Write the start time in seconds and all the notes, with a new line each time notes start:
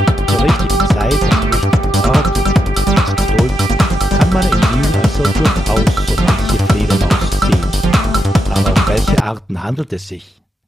Already playing: G4
0.08 G3, kick, closed hi-hat, high woodblock
0.18 G1, closed hi-hat
0.28 G2 G3, open hi-hat, high woodblock
0.39 G1 A#3, closed hi-hat
0.49 A3, kick, clap, closed hi-hat
0.59 G1 F3, closed hi-hat, high woodblock
0.70 G1, open hi-hat
0.80 G1 G3, closed hi-hat, high woodblock
0.90 kick, closed hi-hat
1.01 G1, closed hi-hat, high woodblock
1.11 G1, open hi-hat
1.21 G1 F3, closed hi-hat
1.32 A3, kick, clap, closed hi-hat, high woodblock
1.42 G1, closed hi-hat
1.52 G1 G3, open hi-hat, high woodblock
1.63 G2, closed hi-hat
1.73 G3, kick, closed hi-hat, high woodblock
1.83 G1, closed hi-hat
1.94 G2 G3, open hi-hat
2.04 G1 A#3, clap, closed hi-hat, high woodblock
2.14 A3, kick, clap, closed hi-hat
2.25 G1 F3, closed hi-hat, high woodblock
2.35 G1, open hi-hat
2.45 G1 G3, closed hi-hat, high woodblock
2.56 kick, closed hi-hat
2.66 G1, closed hi-hat
2.76 G1, open hi-hat, high woodblock
2.87 G1 G3, closed hi-hat
2.97 kick, clap, closed hi-hat, high woodblock
3.08 G2, closed hi-hat
3.18 G1 G3, open hi-hat, high woodblock
3.28 G1, closed hi-hat
3.39 G3, kick, closed hi-hat, ride
3.49 G1, closed hi-hat
3.59 G2 G3, open hi-hat, high woodblock
3.70 G1 A#3, closed hi-hat
3.80 G3, kick, clap, closed hi-hat, ride, high woodblock
3.90 G1 F3, closed hi-hat
4.01 G1, open hi-hat, high woodblock
4.11 G1 G3, closed hi-hat
4.21 kick, closed hi-hat, ride
4.32 G1, closed hi-hat, high woodblock
4.42 G1, open hi-hat
4.52 G1 F3, closed hi-hat, high woodblock
4.63 A3, kick, clap, closed hi-hat, ride
4.73 G1, closed hi-hat, high woodblock
4.83 G1 G3, open hi-hat
4.94 G2, closed hi-hat
5.04 G3, kick, closed hi-hat, ride, high woodblock
5.14 G1, closed hi-hat
5.25 G2 G3, open hi-hat, high woodblock
5.35 G1 A#3, clap, closed hi-hat
5.45 G3, kick, clap, closed hi-hat, ride, high woodblock
5.56 G1 F3, closed hi-hat
5.66 G1, open hi-hat
5.76 G1 G3, closed hi-hat, high woodblock
5.87 kick, closed hi-hat, ride
5.97 G1, closed hi-hat, high woodblock
6.08 G1, open hi-hat
6.18 G1 F3, closed hi-hat, high woodblock
6.28 A3, kick, clap, closed hi-hat, ride
6.39 G1, closed hi-hat
6.49 G1 G3, open hi-hat, high woodblock
6.59 G2, closed hi-hat
6.70 G3, kick, closed hi-hat, ride, high woodblock
6.80 G1, closed hi-hat
6.90 G2 G3, open hi-hat, high woodblock
7.01 G1 A#3, closed hi-hat
7.11 G3, kick, clap, closed hi-hat, ride
7.21 G1 F3, closed hi-hat, high woodblock
7.32 G1, open hi-hat
7.42 G1 G3, closed hi-hat, high woodblock
7.52 kick, closed hi-hat, ride
7.63 G1, closed hi-hat, high woodblock
7.73 G1, open hi-hat
7.83 G1 F3, closed hi-hat
7.94 A3, kick, clap, closed hi-hat, ride, high woodblock
8.04 G1, closed hi-hat
8.14 G1 G3, open hi-hat, high woodblock
8.25 G2, closed hi-hat
8.35 G3, kick, closed hi-hat, ride, high woodblock
8.45 G1, closed hi-hat
8.56 G2 G3, open hi-hat
8.66 G1 A#3, clap, closed hi-hat, high woodblock
8.76 G3, kick, clap, closed hi-hat, ride
8.87 G1 F3, closed hi-hat, high woodblock
8.97 G1, open hi-hat
9.08 G1 G3, closed hi-hat, high woodblock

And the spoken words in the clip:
Zur richtigen Zeit, am richtigen Ort und mit etwas Geduld kann man in Wien also durchaus so manche Fledermaus sehen. Aber um welche Arten handelt es sich?